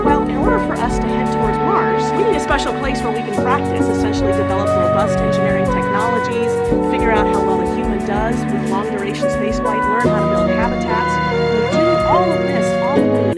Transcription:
<<
  \new Staff \with { instrumentName = "Flugelhorn" } { \time 4/4 \key dis \minor \tempo 4 = 72 a'8 b'8 a'2~ a'8 r8 | r4 cis''8 dis''8 cis''8. b'8. ais'8 | a'4. r4. cis''8 b'8 | dis''8 cis''8 b'8 ais'8 dis''8 cis''4. | }
  \new Staff \with { instrumentName = "Steel-string acoustic guitar" } { \time 4/4 \key dis \minor r1 | r1 | r1 | <dis fis ais eis' fis'>8 <ais eis' fis'>8 <fis eis' fis'>4 <dis fis ais eis' fis'>4 <fis ais eis' fis'>8 <gis, dis gis b dis' gis'>8 | }
  \new Staff \with { instrumentName = "Upright piano" } { \time 4/4 \key dis \minor <fis d' b'>8 <fis d' d''>2 r4. | <fis cis' ais'>8 <fis cis' ais'>2 r4. | <fis d' b'>8 <fis d' b'>2 r4. | <fis eis' dis''>2 r8 <fis eis' dis''>4 <gis dis' b'>8 | }
  \new Staff \with { instrumentName = "Upright piano" } { \clef bass \time 4/4 \key dis \minor <d, d>1 | <fis,, fis,>1 | <d, d>1 | <dis, dis>2.~ <dis, dis>8 <gis,, gis,>8 | }
  \new Staff \with { instrumentName = "String section" } { \clef bass \time 4/4 \key dis \minor << { fis'1~ | fis'1~ | fis'1 | eis''2.~ eis''8 gis'8 | } \\ { <d a b>1 | <ais, cis fis>1 | <d a b>1 | <ais, dis fis>2.~ <ais, dis fis>8 <dis gis b>8 | } >> }
>>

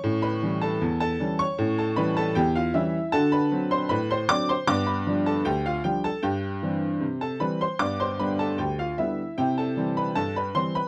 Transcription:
<<
  \new Staff \with { instrumentName = "Upright piano" } { \time 2/4 \key c \major \tempo 4 = 77 <des'' des'''>16 <b' b''>8 <a' a''>8 <a' a''>8 <cis'' cis'''>16~ | <cis'' cis'''>16 <a' a''>16 <b' b''>16 <a' a''>16 <g' g''>16 <f' f''>16 <e' e''>8 | <a' a''>16 <b' b''>8 <c'' c'''>16 <b' b''>16 <c'' c'''>16 <d'' d'''>16 <c'' c'''>16 | <d'' d'''>16 <b' b''>8 <a' a''>16 <g' g''>16 <f' f''>16 <g' g''>16 <a' a''>16 |
<g' g''>4~ <g' g''>16 <a' a''>16 <b' b''>16 <c'' c'''>16 | <d'' d'''>16 <c'' c'''>16 <b' b''>16 <a' a''>16 <g' g''>16 <f' f''>16 <e' e''>8 | <g' g''>16 <a' a''>8 <b' b''>16 <a' a''>16 <b' b''>16 <c'' c'''>16 <b' b''>16 | }
  \new Staff \with { instrumentName = "Upright piano" } { \clef bass \time 2/4 \key c \major <a, cis'>8 <e g cis'>8 e,8 <e g cis'>8 | <a, cis'>8 <e g cis'>8 e,8 <e g cis'>8 | <d fis'>8 <d fis c'>8 a,8 <d fis c'>8 | <g, b>8 <f g d'>8 d,8 <f g d'>8 |
g,8 <e g c'>8 c8 <e g c'>8 | <g, b>8 <d g b>8 d,8 <d g b>8 | <c e'>8 <e g c'>8 g,8 <e g c'>8 | }
>>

